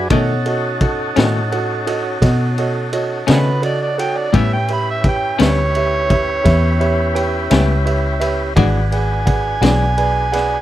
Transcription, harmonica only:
3.30 F#4 G#4 B4
3.65 D5
3.82 D5
3.99 G5
4.18 D5
4.36 E5
4.53 G5
4.73 B5
4.90 E5
5.08 G5
5.41 C#5
8.94 G#5

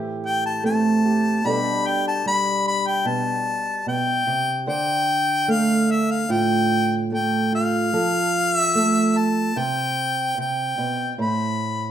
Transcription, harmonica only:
0.26 G5
0.46 A5
0.66 A5
1.47 B5
1.87 G5
2.08 A5
2.27 B5
2.67 B5
2.87 G5
3.07 A5
3.88 G5
4.69 G5
5.51 F5
5.92 E5
6.11 F5
6.32 G5
7.13 G5
7.55 F5
8.56 E5
9.17 A5
9.59 G5
10.40 G5
11.21 B5

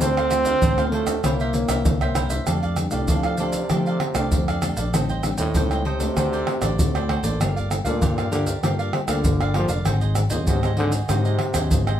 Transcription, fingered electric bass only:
0.00 D2
0.62 A1
0.78 D2
1.24 C2
1.69 C2
1.86 C2
2.47 F2
2.92 C2
3.09 F3
3.70 F3
4.15 C2
4.32 F2
4.77 A#1
4.94 A1
5.39 D#2
5.56 C#2
6.17 D2
6.62 A1
6.78 D2
7.23 A1
7.40 G1
7.85 D2
8.01 G2
8.63 G2
9.08 D2
9.24 G1
9.69 F1
9.86 G#1
10.31 D#2
10.48 G#2
11.09 G#2
11.54 D#2
11.71 G#1

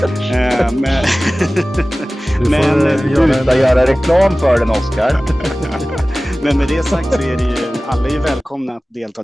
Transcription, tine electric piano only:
Already playing: G#3 C4 D#4
0.00 F4 G4
0.85 G#3 C4 D#4 F4 G4
1.38 G#3 C4 D#4 F4 G4
2.26 G#3 C4 D#4 F4 G4
2.79 G#3 C4 D#4 F4 G4
3.32 G#3 C4 D#4 F4 G4
3.67 A#3 D4 D#4 F4 G4
4.20 A#3 D4 D#4 F4 G4
5.08 A#3 D4 D#4 F4 G4
5.61 A#3 D4 D#4 F4 G4
6.49 A#3 D4 D#4 F4 G4
7.02 A#3 C4 D#4 F4 G4
7.91 A#3 D4 D#4 F4 G4

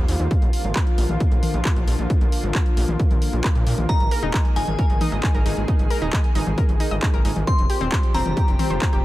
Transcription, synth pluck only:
3.89 D#4
4.11 A#4
4.23 D#4
4.34 D#5
4.56 D#4
4.79 A#4
5.01 D#4
5.12 D#5
5.23 D#4
5.35 A#4
5.46 D#4
5.68 D#4
5.91 A#4
6.02 D#4
6.13 D#5
6.35 D#4
6.58 A#4
6.80 D#4
6.91 D#5
7.03 D#4
7.14 A#4
7.25 D#4
7.47 C4
7.70 G4
7.81 C4
7.92 C5
8.14 C4
8.37 G4
8.59 C4
8.70 C5
8.82 C4
8.93 G4

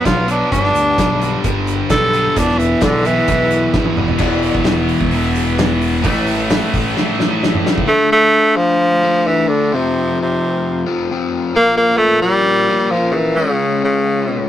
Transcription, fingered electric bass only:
0.05 B1
0.52 G1
0.74 D2
0.98 B1
1.44 G1
1.90 B1
2.36 E1
2.82 B1
3.29 B1
3.74 G#1
3.97 E1
4.20 E1
4.55 E1
5.01 E1
6.04 A1
6.74 A1
7.78 C#2

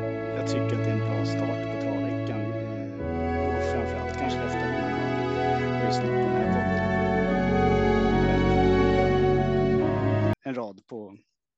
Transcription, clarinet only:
Already playing: A4
2.99 G#4
3.85 B3
4.70 C#4
5.56 B3
6.01 G#3
6.42 A3
7.28 B3
7.70 C#4
8.12 D#4
8.56 C#4
8.97 B3
9.37 A3
9.81 G#3

